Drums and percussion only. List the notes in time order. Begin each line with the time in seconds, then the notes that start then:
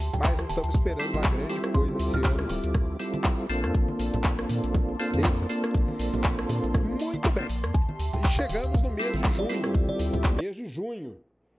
0.00 cabasa
0.13 closed hi-hat, high bongo, low conga, cabasa
0.24 kick, clap, closed hi-hat, cabasa
0.39 cross-stick
0.49 open hi-hat, high conga, cabasa
0.64 closed hi-hat, cabasa
0.74 kick, closed hi-hat, low conga, cabasa
0.89 high bongo
0.99 open hi-hat, cabasa
1.14 closed hi-hat, high conga, cabasa
1.24 kick, clap, closed hi-hat, cabasa
1.50 open hi-hat, cabasa
1.64 cross-stick, closed hi-hat, cabasa
1.74 kick, closed hi-hat, cabasa
1.88 high conga
1.99 open hi-hat, cabasa
2.13 closed hi-hat, high bongo, low conga, cabasa
2.24 kick, clap, closed hi-hat, cabasa
2.39 cross-stick
2.49 open hi-hat, high bongo, high conga, cabasa
2.64 closed hi-hat, cabasa
2.74 kick, cross-stick, closed hi-hat, low conga, cabasa
2.99 open hi-hat, cabasa
3.14 closed hi-hat, high conga, cabasa
3.24 kick, clap, closed hi-hat, cabasa
3.49 open hi-hat, cabasa
3.64 cross-stick, closed hi-hat, cabasa
3.74 kick, closed hi-hat, cabasa
3.88 high conga
3.99 open hi-hat, cabasa
4.14 closed hi-hat, high bongo, low conga, cabasa
4.24 kick, clap, closed hi-hat, cabasa
4.39 cross-stick
4.49 open hi-hat, high conga, cabasa
4.64 closed hi-hat, cabasa
4.74 kick, closed hi-hat, low conga, cabasa
4.89 high bongo
4.99 open hi-hat, cabasa
5.14 closed hi-hat, high conga, cabasa
5.24 kick, clap, closed hi-hat, cabasa
5.49 open hi-hat, cabasa
5.64 cross-stick, closed hi-hat, cabasa
5.74 kick, closed hi-hat, cabasa
5.88 high conga
5.99 open hi-hat, cabasa
6.13 closed hi-hat, high bongo, low conga, cabasa
6.24 kick, clap, closed hi-hat, cabasa
6.39 cross-stick
6.49 open hi-hat, high bongo, high conga, cabasa
6.64 closed hi-hat, cabasa
6.74 kick, cross-stick, closed hi-hat, low conga, cabasa
6.99 open hi-hat, cabasa
7.14 closed hi-hat, high conga, cabasa
7.24 kick, clap, closed hi-hat, cabasa
7.49 open hi-hat, cabasa
7.64 cross-stick, closed hi-hat, cabasa
7.74 kick, closed hi-hat, cabasa
7.89 high conga
7.99 open hi-hat, cabasa
8.13 closed hi-hat, high bongo, low conga, cabasa
8.24 kick, clap, closed hi-hat, cabasa
8.39 cross-stick
8.49 open hi-hat, high conga, cabasa
8.64 closed hi-hat, cabasa
8.74 kick, closed hi-hat, low conga, cabasa
8.89 high bongo
8.99 open hi-hat, cabasa
9.14 closed hi-hat, high conga, cabasa
9.24 kick, clap, closed hi-hat, cabasa
9.49 open hi-hat, cabasa
9.64 cross-stick, closed hi-hat, cabasa
9.74 kick, closed hi-hat, cabasa
9.88 high conga
9.99 open hi-hat, cabasa
10.13 closed hi-hat, high bongo, low conga, cabasa
10.24 kick, clap, closed hi-hat, cabasa